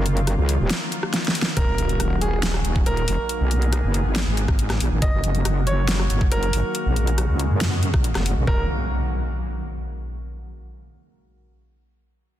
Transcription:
Already playing: F#1 D#3 F#3 A#3 F4
0.06 closed hi-hat
0.17 closed hi-hat
0.27 cross-stick, closed hi-hat
0.38 C#2
0.49 closed hi-hat
0.60 D#1
0.70 snare, closed hi-hat
0.92 closed hi-hat
1.03 cross-stick
1.14 snare, closed hi-hat
1.25 snare, closed hi-hat
1.35 open hi-hat
1.42 snare
1.57 D#1 D#3 F#3 A#3 F#4 A#4, kick, closed hi-hat, impact
1.78 closed hi-hat
1.89 closed hi-hat
2.00 D#1, cross-stick, closed hi-hat
2.21 G#4, closed hi-hat
2.43 snare, closed hi-hat
2.54 cross-stick
2.65 D#1, closed hi-hat
2.76 kick
2.86 D#1 A#4, closed hi-hat
2.97 closed hi-hat
3.08 F1, open hi-hat
3.29 B3 G#4, closed hi-hat
3.40 B1
3.51 closed hi-hat
3.62 closed hi-hat
3.73 cross-stick, closed hi-hat
3.84 F#1
3.94 closed hi-hat
4.05 G#1
4.16 snare, closed hi-hat
4.27 G#1
4.37 closed hi-hat
4.48 G#1, kick, cross-stick
4.59 closed hi-hat
4.70 cross-stick, snare, closed hi-hat
4.80 A#1, open hi-hat
4.92 G#1
5.02 F#1 F#3 A#3 F#4 D#5, kick, closed hi-hat
5.24 closed hi-hat
5.35 closed hi-hat
5.45 F#1, cross-stick, closed hi-hat
5.67 C#5, closed hi-hat
5.88 snare, closed hi-hat
5.99 cross-stick
6.10 F#1, closed hi-hat
6.21 kick
6.32 F#1 A#4, closed hi-hat
6.43 closed hi-hat
6.53 G#1, open hi-hat
6.75 C#3 G#3, closed hi-hat
6.86 A#1
6.96 closed hi-hat
7.07 closed hi-hat
7.18 cross-stick, closed hi-hat
7.29 C#2
7.39 closed hi-hat
7.51 F#2
7.61 snare, closed hi-hat
7.83 closed hi-hat
7.94 A#1, kick, cross-stick
8.04 closed hi-hat
8.15 F#1, cross-stick, snare, closed hi-hat
8.26 open hi-hat
8.37 A#1
8.47 D#1 D#3 F#3 A#3 F#4 A#4, kick, impact

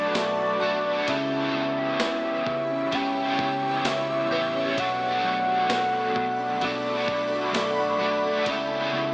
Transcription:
Already playing: B2 F#3 A3 D4 F#4 B4 D5 A5 B5
0.15 B1 A3 D5, snare, ride, tambourine
0.39 F#4
0.60 B1 A3 D4 F#4 A5
0.66 A3
0.85 D4
1.06 C#2 C#3 E3 G4 C#5 E5 B5, kick, ride
1.10 B3 C#4 G4
1.31 C#4
1.54 C#2 B3
1.77 G4
2.00 C#2 B3, snare, ride, tambourine
2.24 G4
2.46 C#3 B3, kick
2.70 C#4
2.92 C#2 C#3 E3 B3 C#4 G5 C#6, kick, ride
2.97 G4
3.16 C#4
3.38 C#2 B3, kick
3.63 G4
3.85 C#2 B3 E5, snare, ride, tambourine
4.09 G4
4.31 A1 B3 C#4 G4 B4
4.36 B3
4.55 C#4
4.77 B1 B2 F#3 A4 D5 F#5 B5, kick, ride
4.81 A3 D4 F#4
5.01 D4
5.23 B1 A3
5.47 F#4
5.69 B1 A3, snare, ride, tambourine
5.94 F#4
6.16 B2 A3, kick
6.40 D4
6.61 B1 B2 F#3 A3 D4 D5, kick, ride
6.66 F#4
6.86 D4
7.08 B1 A3, kick
7.32 F#4
7.53 B1 A3 D5, snare, ride, tambourine
7.79 F#4
7.99 B1 A3 D4 F#4
8.05 A3
8.24 D4
8.44 C#2 C#3 E3 G4 C#5 E5, kick, ride
8.48 B3 C#4 G4 E5
8.71 C#4
8.93 C#2 B3

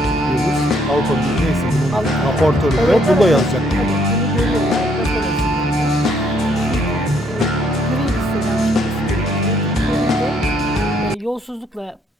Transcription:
Already playing: D2 D3 F3 F4 A4
0.04 kick, closed hi-hat, shaker
0.37 closed hi-hat, shaker
0.55 closed hi-hat
0.70 D1 D2, snare, closed hi-hat, shaker
1.05 closed hi-hat, shaker
1.22 snare, closed hi-hat, shaker
1.37 F1 F2, kick, closed hi-hat, shaker
1.70 D1 D2, closed hi-hat, shaker
1.88 shaker
2.04 D1 D2, snare, shaker
2.37 mid tom, shaker
2.54 floor tom, shaker
2.71 D1 D2, kick, crash, shaker
3.04 closed hi-hat, shaker
3.21 closed hi-hat
3.37 snare, closed hi-hat, shaker
3.70 G1 G2, kick, closed hi-hat
3.88 closed hi-hat
4.04 closed hi-hat, shaker
4.37 D1 D2, kick, closed hi-hat, shaker
4.55 closed hi-hat
4.71 snare, closed hi-hat, shaker
5.04 D2 D3, kick, closed hi-hat, shaker
5.22 closed hi-hat
5.38 kick, closed hi-hat, shaker
5.72 closed hi-hat, shaker
5.89 closed hi-hat
6.05 D1 D2, snare, closed hi-hat, shaker
6.39 closed hi-hat, shaker
6.56 closed hi-hat
6.73 F1 F2, kick, closed hi-hat, shaker
7.06 D1 D2, closed hi-hat, shaker
7.39 D1 D2, snare, closed hi-hat, shaker
7.73 closed hi-hat, shaker
8.06 D1 D2, kick, closed hi-hat, shaker
8.41 closed hi-hat, shaker
8.58 closed hi-hat
8.74 snare, closed hi-hat, shaker
9.08 G1 G2, kick, closed hi-hat, shaker
9.26 snare, closed hi-hat
9.42 closed hi-hat, shaker
9.74 D1 D2, kick, closed hi-hat, shaker
9.93 closed hi-hat
10.09 snare, closed hi-hat, shaker
10.41 D2 D3, kick, closed hi-hat, shaker
10.59 closed hi-hat
10.74 G#1 G#2, kick, closed hi-hat, shaker
11.10 closed hi-hat, shaker

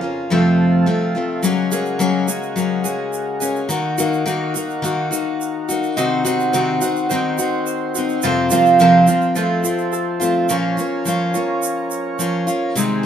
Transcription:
Already playing: F2 C#3 A#3 F4 A#4
0.01 A#3 C#4 F4
0.29 F2 C3 F3 A3 C4 F4 A4
0.86 F3 A3 C4 F4
1.15 F3 A3 C4 F4
1.43 C#3 F#3 G#3 A#3 C#4 F#4 G#4 A#4, shaker
1.71 F#3 A#3 C#4 G#4, shaker
1.86 shaker
1.99 F#3 A#3 C#4 G#4, shaker
2.28 A#3 C#4 G#4, shaker
2.43 shaker
2.56 F#3 A#3 C#4 G#4, shaker
2.84 A#3 C#4 G#4, shaker
3.13 shaker
3.40 A#3 C#4 G#4, shaker
3.56 shaker
3.69 D#3 A#3 D#4 F#4, shaker
3.98 D#3 A#3 D#4 F#4, shaker
4.13 shaker
4.26 D#3 A#3 D#4 F#4, shaker
4.54 A#3 D#4 F#4, shaker
4.70 shaker
4.82 D#3 A#3 D#4 F#4, shaker
5.11 A#3 D#4 F#4, shaker
5.41 shaker
5.68 A#3 D#4 F#4, shaker
5.83 shaker
5.97 C3 D#3 C4 D#4 F#4 C5 C6, shaker
6.25 C3 D#3 C4 D#4 F#4 F#5, shaker
6.40 shaker
6.53 C3 D#3 C4 D#4 F#4 C5, shaker
6.81 C4 D#4 F#4 F#5, shaker
6.96 shaker
7.09 D#3 C4 D#4 C5, shaker
7.14 F#4
7.38 C4 D#4 F#4 C6, shaker
7.66 C5, shaker
7.94 C4 D#4 F#4 F#5, shaker
8.09 shaker
8.22 F2 C3 F3 A#3 C4 F4 A#4 C5 C6, shaker
8.50 F2 C3 F3 A#3 C4 F4 F5, shaker
8.66 shaker
8.79 F2 C3 F3 A#3 C4 F4 A#4, shaker
9.07 F3 A#3 C4 F4 F5, shaker
9.21 shaker
9.35 F3 A3 C4 F4 A4, shaker
9.64 F3 A3 C4 F4 C6, shaker
9.78 shaker
9.92 A4, shaker
10.20 F3 A3 C4 F4 F5, shaker
10.49 A#2 F3 A#3 C#4 F4 A#4 C#5, shaker
10.77 A#3 C#4 F4, shaker
11.05 F3 A#3 C#4 F4, shaker
11.34 A#3 C#4 F4, shaker
11.62 shaker
11.91 shaker
12.19 F3 A#3 C#4 F4, shaker
12.47 A#3 C#4 F4, shaker
12.75 C3 D#3 G#3 C4 G#4 C5, shaker

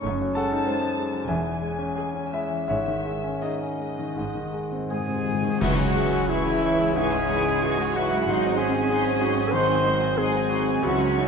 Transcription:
0.04 F#1 F#2
0.21 F#3
0.35 G#3 A4 F#5 A5
0.52 D#4
0.65 G#3 D#4 C5
0.81 D#4
0.96 G#3
1.13 F#3
1.27 E1 E2 G#4 E5 G#5
1.45 E3
1.61 G#3
1.78 C#4
1.96 G#3 G#4 C#5
2.14 C#4
2.32 G#3 E4 E5
2.50 E3
2.68 G#1 G#2 E4 C#5 E5
2.87 D#3
3.05 G#3
3.24 C#4
3.42 G#3 D#4 G#4 C#5 D#5
3.61 C#4
3.80 G#3
3.99 D#3
4.16 G#1 G#2
4.26 G#2
4.34 G#2 D#3
4.44 G#2
4.52 G#2 G#3
4.60 G#2
4.69 G#2 C4
4.76 G#2
4.84 G#2
4.90 G#2 G#3 G#4 C5 G#5
5.00 G#2
5.08 G#2 C4
5.15 G#2
5.24 G#2 G#3
5.32 G#2
5.40 G#2 D#3
5.48 G#2
5.60 C#2 C#3 E3 F#3 C#4 F#4 E5 F#5 C#6, concert bass drum, crash
5.78 G#3 C#5 G#5
5.95 E3 G#3 E5 C#6
6.13 G#3 C#5 G#5
6.28 E3 E4 G#4 E5 C#6
6.46 G#3 C#5 G#5
6.62 E3 E4 E5 C#6
6.79 G#3 C#5 G#5
6.94 G#2 E3 C#4 G#4 E5 G#5 C#6
6.98 G#3
7.13 G#3 C#5 G#5
7.29 E3 G#3 E4 E5 C#6
7.45 G#3 C#5 G#5
7.63 E3 F#4 G#4 E5 C#6
7.79 G#3 C#5 G#5
7.94 E3 F#3 E4 F#4 E5 F#5 C#6
8.10 G#3 C#5 G#5
8.27 G#1 G#2 F#3 C4 D#4 F#5 C6
8.43 C4 D#5 G#5
8.57 G#3 C4 C#4 D#4 G#4 F#5 G#5 C6
8.74 C4 D#5 G#5
8.90 D#4 G#4 F#5 C6
9.05 C4 D#5 G#5
9.21 D#4 F#4 F#5 C6
9.37 C4 D#5 G#5
9.52 D#3 C4 D#4 C5 F#5 C6
9.69 C4 D#5 G#5
9.85 G#3 C4 D#4 F#5 C6
10.02 C4 D#5 G#5
10.17 G#3 C4 D#4 G#4 F#5 G#5 C6
10.35 C4 D#5 G#5
10.50 C4 D#4 F#4 F#5 C6
10.67 C4 D#5 G#5
10.83 C#2 C#3 E3 F#3 C#4 E4 F#4 E5 F#5 C#6
11.01 C#4 C#5 G#5
11.16 C#4 D#4 E4 E5 C#6

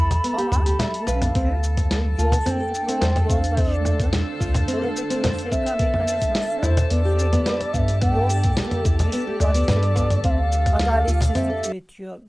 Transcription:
Already playing: E2 A4 A5 B5
0.11 cajon bass, cajon slap, closed hi-hat, cabasa
0.24 B3, closed hi-hat, cabasa
0.38 G4, cajon slap, closed hi-hat
0.52 D2, mid tom, cabasa
0.66 G4, closed hi-hat, cabasa
0.79 E5, cajon bass, snare, closed hi-hat, cabasa
0.94 closed hi-hat
1.07 B1 B4 F5, cajon slap, cabasa
1.22 D4, closed hi-hat, mid tom, cabasa
1.35 D2 C4 D4 A4 A5, kick, closed hi-hat, cabasa
1.46 A4
1.64 cabasa
1.77 kick, closed hi-hat, mid tom, cabasa
1.91 snare, closed hi-hat, cabasa
2.18 D2 F4 C5 A5, cabasa
2.32 cajon bass, cajon slap, closed hi-hat, cabasa
2.46 C4 A5, closed hi-hat, mid tom, cabasa
2.51 G5
2.60 A4 F5
2.75 cabasa
2.88 C4, closed hi-hat, cabasa
3.01 E2 C5, cajon slap, snare, closed hi-hat, cabasa
3.16 cajon slap, closed hi-hat, mid tom
3.29 C4 F5, kick, cabasa
3.44 closed hi-hat, cabasa
3.57 C4 D5, kick, closed hi-hat, cabasa
3.85 mid tom, cabasa
4.00 kick, closed hi-hat, cabasa
4.13 cajon bass, snare, closed hi-hat, cabasa
4.40 D2 F4, kick, cabasa
4.54 cajon bass, cajon slap, closed hi-hat, mid tom, cabasa
4.68 C4, closed hi-hat, cabasa
4.82 A4, cajon slap
4.97 cabasa
5.10 C4, closed hi-hat, cabasa
5.23 C5, cajon bass, snare, closed hi-hat, mid tom, cabasa
5.38 closed hi-hat
5.51 C4 E5, kick, cajon slap, cabasa
5.66 closed hi-hat, cabasa
5.79 B3 G4, kick, closed hi-hat, cabasa
5.94 mid tom
5.99 D5
6.08 cabasa
6.22 kick, closed hi-hat, cabasa
6.35 snare, closed hi-hat, cabasa
6.62 E2 E4 C#5, mid tom, cabasa
6.67 C5
6.77 cajon bass, cajon slap, closed hi-hat, cabasa
6.90 E2 B3 D5, closed hi-hat, cabasa
7.05 G4
7.19 cabasa
7.33 B3, closed hi-hat, mid tom, cabasa
7.46 B4, snare, cajon slap, closed hi-hat, cabasa
7.60 cajon slap, closed hi-hat
7.74 G2 B3 F5, kick, cabasa
7.78 E5
7.88 closed hi-hat, cabasa
8.02 B3 G5, kick, closed hi-hat, mid tom, cabasa
8.30 cabasa
8.43 kick, closed hi-hat, cabasa
8.57 cajon bass, snare, closed hi-hat, cabasa
8.71 closed hi-hat, mid tom
8.85 E2 E4, kick, cabasa
8.99 cajon bass, cajon slap, closed hi-hat, cabasa
9.12 B3, closed hi-hat, cabasa
9.27 G4, cajon slap
9.40 D2 D5, mid tom, cabasa
9.54 B3, closed hi-hat, cabasa
9.68 G2 B4, cajon bass, snare, closed hi-hat, cabasa
9.83 closed hi-hat
9.96 B3, kick, cajon slap, cabasa
10.10 closed hi-hat, mid tom, cabasa
10.24 D2 C4 D4 F5, kick, closed hi-hat, cabasa
10.31 E5
10.39 F5
10.46 A4
10.52 cabasa
10.60 C5
10.66 kick, closed hi-hat, mid tom, cabasa
10.79 snare, closed hi-hat, cabasa
11.07 D2 F4, cabasa
11.21 cajon bass, cajon slap, closed hi-hat, cabasa
11.35 C4 E5, closed hi-hat, mid tom, cabasa
11.50 A4
11.64 cabasa

